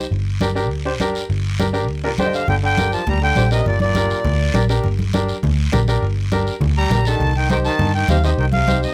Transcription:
0.11 G1, long guiro
0.41 D4 G4 A#4, high conga, short guiro
0.55 D4 G4 A#4, short guiro
0.70 D2, long guiro
0.85 D4 G4 C5
1.00 G1 D4 G4 A#4, high conga, short guiro
1.15 short guiro
1.30 G1, long guiro
1.59 D4 G4 A#4, high conga, short guiro
1.73 D4 G4 A#4, short guiro
1.88 D2, long guiro
2.04 A#2 D4 G4 A#4 D5
2.18 G1 D3 D4 G4 C5 G5, high conga, short guiro
2.26 D#5
2.33 D3 F5, short guiro
2.48 G1 D3 G5, low conga, long guiro
2.63 D3 G5
2.78 D4 G4 A#4, high conga, short guiro
2.92 F3 A5, short guiro
3.07 D2 G3 A#5, low conga, long guiro
3.21 D3 G5
3.36 A#1 D4 G4 C5, high conga, short guiro
3.51 C3 D4 G4 A#4 D#5, short guiro
3.66 G1 A#2 D5, low conga, long guiro
3.80 A#2 D5, high conga
3.95 D4 G4 A#4, high conga, short guiro
4.10 short guiro
4.25 D2, low conga, long guiro
4.54 A#1 D4 G4 A#4, high conga, short guiro
4.69 D4 G4 A#4, short guiro
4.84 G1, low conga, long guiro
4.99 high conga
5.13 D4 G4 A#4, high conga, short guiro
5.29 short guiro
5.43 D2, low conga, long guiro
5.72 A#1 D4 G4 A#4, high conga, low conga, short guiro
5.88 D4 G4 A#4, short guiro
6.02 G1, long guiro
6.32 D4 G4 A#4, high conga, short guiro
6.47 short guiro
6.61 D2, low conga, long guiro
6.77 G3 A#5
6.90 A#1 D4 G4 A#4, high conga, low conga, short guiro
7.05 D#3 D4 G4 A4 A5, short guiro
7.20 C2, low conga, long guiro
7.36 D#3 G5
7.50 D#3 D#4 G4 C5 G5, high conga, short guiro
7.65 D#3 A5, short guiro
7.79 G2, low conga, long guiro
7.95 D#3 G5
8.08 D#2 C3 D#4 G4 C5 F5, high conga, low conga, short guiro
8.24 C3 D#4 G4 C5 D#5, short guiro
8.38 C2 D#3 G5, long guiro
8.52 C3 F5, high conga
8.67 D#4 G4 C5, high conga, short guiro
8.83 C3 D#5, short guiro

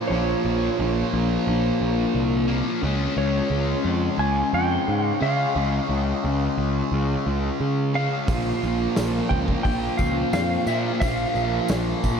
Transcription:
Already playing: F3
0.08 A#1 A#2 F3 C#5
0.13 A#3
0.45 A#1
0.79 A#1
1.13 A#1
1.47 A#1
1.81 A#1
2.15 C2
2.48 A#2 F3 A#3
2.82 C#2 C#3 G#3 C#4
3.17 C#2 C#5
3.50 C#2
3.85 F2
4.18 C#2 G#5
4.53 F2 G5
4.88 G#2
5.06 F5
5.20 C#3 G#3 C#4 F5
5.55 C#2 C#3 G#3 C#4
5.89 C#2
6.24 C#2
6.58 C#2
6.92 C#2
7.26 C#2
7.60 C#3
7.94 C#3 G#3 C#4 F5
8.28 A#1 A#2 F3 A#3, kick, open hi-hat, tambourine
8.63 A#1, tambourine
8.96 A#1, snare, open hi-hat, tambourine
9.29 C#2 G5, kick
9.48 kick
9.63 A#1 G5, kick, open hi-hat
9.97 C#2 F5, kick, tambourine
10.33 F2 F5, snare, open hi-hat, tambourine
10.66 A#2 F3 A#3 E5, tambourine
11.00 A#1 A#2 F3 A#3 F5, kick, open hi-hat, tambourine
11.35 A#1, tambourine
11.68 A#1, snare, open hi-hat, tambourine
12.04 A#1, kick, tambourine

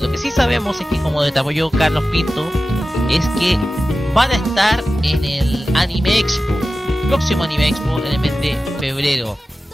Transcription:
Already playing: D#2 G#4 C#5
0.00 F#4 G#4
0.24 A#4
0.37 D#2 F#4 G#4 C#5, kick, snare
0.52 G#4
0.65 F#4
0.80 D#4
0.91 D#2 F#4 G#4 D#5, kick, snare, crash
1.07 C#4
1.20 C#4
1.72 G#1 G#3 C4 F#4 G#4 A#4, kick, crash, muted conga
2.00 muted clean electric guitar stroke, closed hi-hat
2.15 F#3 C4 F#4 A#4, kick, snare
2.27 A#3 F#4, muted clean electric guitar stroke, snare, closed hi-hat, tambourine, high conga
2.42 muted clean electric guitar stroke
2.54 C4 F#4 A#4, muted clean electric guitar stroke, muted fingered electric bass stroke, kick, closed hi-hat
2.68 A#1 G#3 C4 F#4 A#4, snare
2.81 D#4, muted clean electric guitar stroke, muted fingered electric bass stroke, closed hi-hat, muted conga, low conga
2.94 C2 A#3 C4 F#4 A#4
3.08 muted clean electric guitar stroke, closed hi-hat, muted conga
3.23 A#3, muted clean electric guitar stroke, kick
3.35 G#3, muted clean electric guitar stroke, snare, closed hi-hat, tambourine, high conga
3.50 G#2, muted clean electric guitar stroke, kick, snare
3.62 C4 F#4 A#4, muted clean electric guitar stroke, open hi-hat
3.77 C2 F#3, muted clean electric guitar stroke, high conga
3.89 B1 D#3 C#4 D#4 F#4 A#4, kick, closed hi-hat
4.17 B3, muted clean electric guitar stroke, closed hi-hat
4.31 F#3 D#4 F#4 B4, kick, snare
4.43 A#3, muted clean electric guitar stroke, snare, closed hi-hat, tambourine, high conga
4.58 muted clean electric guitar stroke
4.71 D#4 F#4 A#4, muted fingered electric bass stroke, muted clean electric guitar stroke, kick, closed hi-hat
4.85 C#2 G#3 D#4 F#4 A#4, snare
4.98 D#2, muted clean electric guitar stroke, closed hi-hat, muted conga, low conga
5.13 A#3 D#4 F#4 A#4, kick
5.26 muted clean electric guitar stroke, closed hi-hat, muted conga, low conga
5.41 B1 A#3, muted clean electric guitar stroke, kick, snare
5.52 muted clean electric guitar stroke, snare, closed hi-hat, tambourine, high conga
5.68 B2 G#3 D#4 F#4 A#4, kick
5.80 muted clean electric guitar stroke, kick, snare, open hi-hat
5.94 C2 F#3, muted clean electric guitar stroke, snare, high conga
6.07 B1 B3 D#4 F#4 G#4 A#4, kick, closed hi-hat, muted conga
6.35 muted clean electric guitar stroke, closed hi-hat
6.49 F#3 D#4 F#4 A#4, kick, snare
6.61 A#3 F#4, muted clean electric guitar stroke, snare, closed hi-hat, tambourine, high conga
6.76 muted clean electric guitar stroke
6.88 D#4 F#4 A#4, muted clean electric guitar stroke, muted fingered electric bass stroke, kick, closed hi-hat
7.03 C#2 G#3 D#4 F#4 A#4, snare
7.15 D#2 D#4, closed hi-hat, muted conga, low conga
7.30 A#3 D#4 F#4 A#4
7.43 muted clean electric guitar stroke, closed hi-hat, muted conga
7.58 B1 A#3, muted clean electric guitar stroke, kick
7.69 G#3 D#4, muted clean electric guitar stroke, snare, closed hi-hat, tambourine, high conga
7.85 B2, muted clean electric guitar stroke, kick, snare
7.97 D#4 F#4 A#4, muted clean electric guitar stroke, open hi-hat
8.11 B1 F#3 F#4, high conga
8.25 A#1 D#3 C#4 D4 G#4 C#5, kick, snare
8.40 snare
8.52 muted clean electric guitar stroke, snare
8.67 F3 D4 G#4 D5

